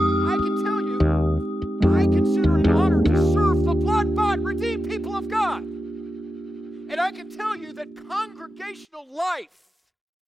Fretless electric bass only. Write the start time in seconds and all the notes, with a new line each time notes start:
Already playing: F2
0.39 muted fretless electric bass stroke
1.00 D#2
1.62 muted fretless electric bass stroke
1.82 F2
2.44 D#2
2.64 E2
3.05 D#2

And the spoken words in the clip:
I can tell you, I consider it an honor to serve the blood bought, redeemed people of God. And I can tell you that congregational life